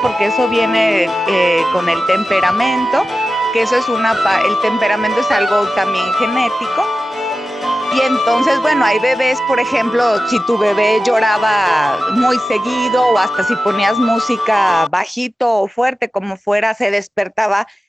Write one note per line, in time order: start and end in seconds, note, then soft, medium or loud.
0.04 0.22 A2 medium
0.04 0.23 E3 medium
0.04 0.24 C4 medium
0.04 0.24 E4 medium
0.04 0.74 A4 medium
0.04 0.16 G#5 medium
0.16 0.74 A5 medium
0.23 0.38 A2 medium
0.23 0.39 E3 medium
0.23 0.40 C4 medium
0.23 0.40 E4 medium
0.40 0.53 A2 medium
0.40 0.54 E3 medium
0.40 0.54 C4 medium
0.40 0.55 E4 medium
0.54 0.72 A2 medium
0.54 0.73 E3 loud
0.54 0.74 C4 medium
0.54 0.75 E4 medium
0.73 0.88 A2 medium
0.73 0.90 E3 medium
0.73 0.91 C4 medium
0.73 0.91 E4 medium
0.90 1.06 A2 medium
0.90 1.06 E3 medium
0.90 1.07 C4 medium
0.90 1.07 E4 medium
1.06 1.24 E3 medium
1.06 1.26 C4 medium
1.06 1.23 A4 medium
1.06 1.26 A4 medium
1.06 1.26 B4 medium
1.06 1.28 A5 loud
1.25 1.40 E3 medium
1.25 1.42 C4 medium
1.25 1.42 A4 medium
1.25 1.35 B4 medium
1.25 1.42 B4 medium
1.25 1.32 D6 medium
1.31 1.57 B5 medium
1.36 1.46 B4 medium
1.41 1.56 E3 medium
1.41 1.57 C4 medium
1.41 1.58 A4 medium
1.41 1.58 B4 medium
1.48 1.60 B4 medium
1.58 1.75 E3 medium
1.58 1.76 C4 medium
1.58 1.77 A4 medium
1.58 1.77 B4 medium
1.58 1.75 C5 medium
1.58 1.75 C6 medium
1.76 1.90 E3 medium
1.76 1.91 C4 medium
1.76 1.92 A4 medium
1.76 1.93 B4 medium
1.76 1.95 D5 medium
1.76 1.96 D6 medium
1.91 2.06 E3 medium
1.91 2.08 C4 medium
1.91 2.08 A4 medium
1.91 2.08 B4 medium
1.91 2.07 E5 medium
1.91 2.09 E6 medium
2.06 2.24 G2 medium
2.06 2.25 E3 medium
2.06 2.26 B3 medium
2.06 2.26 G4 medium
2.06 2.25 E5 medium
2.11 2.28 E6 loud
2.25 2.40 G2 medium
2.25 2.41 E3 medium
2.25 2.41 B3 medium
2.25 2.42 G4 medium
2.25 2.59 D5 medium
2.25 2.33 E6 loud
2.33 2.62 D6 loud
2.41 2.57 G2 medium
2.41 2.58 E3 medium
2.41 2.58 B3 medium
2.41 2.59 G4 medium
2.57 2.74 G2 medium
2.57 2.75 E3 medium
2.57 2.76 B3 medium
2.57 2.77 G4 medium
2.57 3.12 B4 medium
2.57 2.98 B5 medium
2.76 2.89 G2 medium
2.76 2.91 E3 medium
2.76 2.92 B3 medium
2.76 2.93 G4 medium
2.91 3.07 G2 medium
2.91 3.08 E3 medium
2.91 3.09 B3 medium
2.91 3.09 G4 medium
2.97 3.10 G5 medium
3.08 3.25 A2 medium
3.08 3.26 D3 medium
3.08 3.27 A3 medium
3.08 3.28 F#4 medium
3.08 3.26 A4 medium
3.08 3.27 A5 medium
3.26 3.41 A2 medium
3.26 3.42 D3 medium
3.26 3.42 A3 medium
3.26 3.43 F#4 medium
3.26 3.57 B4 medium
3.26 3.58 B5 loud
3.42 3.57 A2 medium
3.42 3.58 D3 medium
3.42 3.58 A3 medium
3.42 3.59 F#4 medium
3.58 3.75 A2 medium
3.58 3.76 D3 medium
3.58 3.77 A3 medium
3.58 3.77 F#4 medium
3.58 3.76 C5 medium
3.63 3.82 C6 medium
3.76 3.91 A2 medium
3.76 3.92 D3 medium
3.76 3.94 A3 medium
3.76 3.94 F#4 medium
3.76 3.96 D5 medium
3.81 4.00 D6 medium
3.93 4.09 A2 medium
3.93 4.10 D3 medium
3.93 4.10 A3 medium
3.93 4.10 F#4 medium
3.93 4.09 E5 medium
3.98 4.11 E6 medium
4.09 4.27 G2 medium
4.09 4.28 D3 medium
4.09 4.29 B3 medium
4.09 4.30 E4 medium
4.09 4.31 E5 medium
4.09 4.18 F#6 loud
4.17 4.31 E6 loud
4.28 4.43 G2 medium
4.28 4.44 D3 medium
4.28 4.45 B3 medium
4.28 4.46 E4 medium
4.28 4.63 D5 medium
4.28 4.36 E6 medium
4.35 4.64 D6 loud
4.44 4.59 G2 medium
4.44 4.60 D3 medium
4.44 4.61 B3 medium
4.44 4.61 E4 medium
4.60 4.78 G2 medium
4.60 4.79 D3 medium
4.60 4.79 B3 medium
4.60 4.80 E4 medium
4.60 4.95 B4 medium
4.60 4.96 B5 medium
4.79 4.93 G2 medium
4.79 4.95 D3 medium
4.79 4.96 B3 medium
4.79 4.96 E4 medium
4.95 5.08 G2 medium
4.95 5.09 D3 medium
4.95 5.10 B3 medium
4.95 5.11 E4 medium
4.95 5.12 B4 medium
4.95 5.16 B5 medium
5.09 5.28 G2 medium
5.09 5.29 D3 medium
5.09 5.30 B3 medium
5.09 5.30 D4 medium
5.09 5.33 D5 medium
5.14 5.34 D6 loud
5.29 5.44 G2 medium
5.29 5.46 D3 medium
5.29 5.46 B3 medium
5.29 5.47 D4 medium
5.29 5.50 F#5 medium
5.29 5.49 F#6 loud
5.46 5.61 G2 medium
5.46 5.61 D3 medium
5.46 5.62 B3 medium
5.46 5.63 D4 medium
5.46 5.62 E5 medium
5.46 5.63 E6 medium
5.62 5.80 G2 medium
5.62 5.80 D3 medium
5.62 5.81 B3 medium
5.62 5.81 D4 medium
5.62 5.94 D5 medium
5.62 5.68 E6 medium
5.67 6.01 D6 medium
5.81 5.94 G2 medium
5.81 5.95 D3 medium
5.81 5.96 B3 medium
5.81 5.97 D4 medium
5.95 6.11 G2 medium
5.95 6.12 D3 medium
5.95 6.13 B3 medium
5.95 6.12 D4 medium
5.95 6.10 E5 medium
5.99 6.16 E6 medium
6.12 6.30 A2 medium
6.12 6.31 F#3 medium
6.12 6.31 A3 medium
6.12 6.31 D4 medium
6.12 6.31 D5 loud
6.12 6.32 D6 loud
6.31 6.47 A2 medium
6.31 6.47 F#3 medium
6.31 6.48 A3 medium
6.31 6.48 D4 medium
6.31 6.46 D5 medium
6.31 6.49 D6 medium
6.48 6.62 A2 medium
6.48 6.63 F#3 medium
6.48 6.63 A3 medium
6.48 6.64 D4 medium
6.48 6.62 C5 medium
6.48 6.65 C6 medium
6.63 6.81 A2 medium
6.63 6.82 F#3 medium
6.63 6.82 A3 medium
6.63 6.82 D4 medium
6.63 6.98 D5 medium
6.63 6.69 E6 medium
6.68 7.01 D6 medium
6.82 6.95 A2 medium
6.82 6.97 F#3 medium
6.82 6.98 A3 medium
6.82 6.99 D4 medium
6.96 7.11 A2 soft
6.96 7.12 F#3 medium
6.96 7.13 A3 medium
6.96 7.12 D4 medium
7.12 7.28 G2 medium
7.12 7.30 D3 medium
7.12 7.31 B3 medium
7.12 7.31 D4 medium
7.12 7.30 A4 medium
7.12 7.31 A5 medium
7.30 7.45 G2 medium
7.30 7.46 D3 medium
7.30 7.47 B3 medium
7.30 7.48 D4 medium
7.46 7.60 G2 medium
7.46 7.61 D3 medium
7.46 7.61 B3 medium
7.46 7.62 D4 medium
7.61 7.79 G2 medium
7.61 7.81 D3 medium
7.61 7.81 B3 medium
7.61 7.82 D4 medium
7.61 7.81 C5 medium
7.61 7.83 C6 medium
7.80 7.95 G2 medium
7.80 7.97 D3 medium
7.80 7.98 B3 medium
7.80 7.98 D4 medium
7.80 7.93 D5 loud
7.80 7.99 D6 medium
7.91 8.03 E5 medium
7.97 8.13 G2 soft
7.97 8.13 D3 medium
7.97 8.14 B3 medium
7.97 8.14 D4 medium
7.97 8.14 E6 medium
8.01 8.13 D5 loud
8.12 8.31 A2 medium
8.12 8.31 E3 medium
8.12 8.32 C4 medium
8.12 8.33 E4 medium
8.12 8.35 D5 loud
8.12 8.32 D6 loud
8.30 8.47 A2 medium
8.30 8.48 E3 medium
8.30 8.49 C4 medium
8.30 8.49 E4 medium
8.30 8.65 C5 medium
8.30 8.64 C6 loud
8.48 8.62 A2 medium
8.48 8.63 E3 medium
8.48 8.63 C4 medium
8.48 8.64 E4 medium
8.62 8.82 A2 medium
8.62 8.83 E3 medium
8.62 8.83 C4 medium
8.62 8.83 E4 medium
8.62 9.14 B4 medium
8.62 8.99 B5 medium
8.83 8.96 A2 medium
8.83 8.97 E3 medium
8.83 8.98 C4 medium
8.83 8.99 E4 medium
8.97 9.14 A2 soft
8.97 9.13 E3 medium
8.97 9.14 C4 medium
8.97 9.15 E4 medium
8.97 9.14 A5 medium
9.14 9.31 E3 medium
9.14 9.32 C4 medium
9.14 9.33 A4 medium
9.14 9.34 B4 medium
9.14 9.33 A5 medium
9.32 9.47 E3 soft
9.32 9.48 C4 medium
9.32 9.49 A4 medium
9.32 9.49 B4 medium
9.32 9.69 B5 medium
9.48 9.63 E3 soft
9.48 9.63 C4 soft
9.48 9.63 A4 medium
9.48 9.64 B4 medium
9.64 9.80 E3 medium
9.64 9.82 C4 medium
9.64 9.83 A4 medium
9.64 9.84 B4 medium
9.64 9.88 C6 medium
9.82 9.97 E3 medium
9.82 9.98 C4 medium
9.82 9.99 A4 medium
9.82 9.99 B4 medium
9.86 10.04 D6 medium
9.98 10.14 E3 soft
9.98 10.14 C4 soft
9.98 10.15 A4 medium
9.98 10.16 B4 medium
10.02 10.16 E6 medium
10.14 10.31 G2 medium
10.14 10.31 E3 medium
10.14 10.33 B3 medium
10.14 10.34 G4 medium
10.14 10.21 F#6 medium
10.20 10.37 E6 medium
10.32 10.47 G2 medium
10.32 10.48 E3 medium
10.32 10.49 B3 medium
10.32 10.50 G4 medium
10.32 10.52 D6 medium
10.49 10.64 G2 medium
10.49 10.65 E3 medium
10.49 10.66 B3 medium
10.49 10.66 G4 medium
10.49 10.68 C6 medium
10.65 10.82 G2 medium
10.65 10.84 E3 medium
10.65 10.84 B3 medium
10.65 10.85 G4 medium
10.65 10.71 D6 medium
10.70 11.02 B5 medium
10.83 10.97 G2 medium
10.83 10.98 E3 medium
10.83 11.00 B3 medium
10.83 11.00 G4 medium
10.98 11.14 G2 soft
10.98 11.15 E3 soft
10.98 11.16 B3 medium
10.98 11.16 G4 medium
10.98 11.15 G5 medium
11.15 11.32 A2 medium
11.15 11.34 D3 medium
11.15 11.35 A3 medium
11.15 11.35 F#4 medium
11.15 11.35 A5 medium
11.33 11.48 A2 medium
11.33 11.49 D3 medium
11.33 11.51 A3 medium
11.33 11.51 F#4 medium
11.33 11.68 B5 medium
11.33 11.38 D6 medium
11.50 11.64 A2 medium
11.50 11.64 D3 medium
11.50 11.65 A3 medium
11.50 11.66 F#4 medium
11.65 11.82 A2 medium
11.65 11.82 D3 medium
11.65 11.84 A3 medium
11.65 11.84 F#4 medium
11.65 11.88 C6 medium
11.83 11.98 A2 medium
11.83 11.99 D3 medium
11.83 12.00 A3 medium
11.83 12.01 F#4 medium
11.83 12.03 D6 medium
11.99 12.15 A2 soft
11.99 12.15 D3 medium
11.99 12.17 A3 medium
11.99 12.17 F#4 soft
11.99 12.17 E6 medium
12.15 12.32 G2 medium
12.15 12.33 D3 medium
12.15 12.34 B3 medium
12.15 12.35 E4 medium
12.15 12.34 E6 medium
12.33 12.48 G2 medium
12.33 12.48 D3 medium
12.33 12.49 B3 medium
12.33 12.50 E4 medium
12.33 12.53 D6 medium
12.49 12.63 G2 medium
12.49 12.64 D3 medium
12.49 12.65 B3 medium
12.49 12.65 E4 medium
12.49 12.67 C6 medium
12.64 12.81 G2 medium
12.64 12.83 D3 medium
12.64 12.83 B3 medium
12.64 12.84 E4 medium
12.64 12.71 D6 medium
12.70 12.99 B5 medium
12.83 12.97 G2 medium
12.83 12.98 D3 medium
12.83 12.99 B3 medium
12.83 13.00 E4 medium
12.98 13.14 G2 soft
12.98 13.14 D3 medium
12.98 13.15 B3 medium
12.98 13.16 E4 medium
12.98 13.17 B5 medium
13.15 13.32 G2 medium
13.15 13.33 D3 medium
13.15 13.34 B3 medium
13.15 13.35 D4 medium
13.15 13.21 E6 medium
13.20 13.36 D6 medium
13.33 13.48 G2 medium
13.33 13.49 D3 medium
13.33 13.50 B3 medium
13.33 13.51 D4 medium
13.33 13.53 F#6 medium
13.49 13.65 G2 medium
13.49 13.66 D3 medium
13.49 13.67 B3 medium
13.49 13.67 D4 medium
13.49 13.67 E6 medium
13.66 13.83 G2 medium
13.66 13.84 D3 medium
13.66 13.85 B3 medium
13.66 13.86 D4 medium
13.66 14.04 D6 medium
13.84 13.99 G2 medium
13.84 14.00 D3 medium
13.84 14.01 B3 medium
13.84 14.01 D4 medium
14.00 14.16 G2 soft
14.00 14.16 D3 medium
14.00 14.17 B3 medium
14.00 14.17 D4 medium
14.00 14.20 E6 medium
14.16 14.34 A2 medium
14.16 14.35 F#3 medium
14.16 14.36 A3 medium
14.16 14.37 D4 medium
14.16 14.37 D6 medium
14.35 14.49 A2 medium
14.35 14.51 F#3 medium
14.35 14.52 A3 medium
14.35 14.53 D4 medium
14.35 14.51 D6 medium
14.51 14.66 A2 soft
14.51 14.67 F#3 medium
14.51 14.67 A3 medium
14.51 14.68 D4 medium
14.51 14.70 C6 medium
14.67 14.84 A2 medium
14.67 14.85 F#3 medium
14.67 14.86 A3 medium
14.67 14.87 D4 medium
14.67 14.87 D6 medium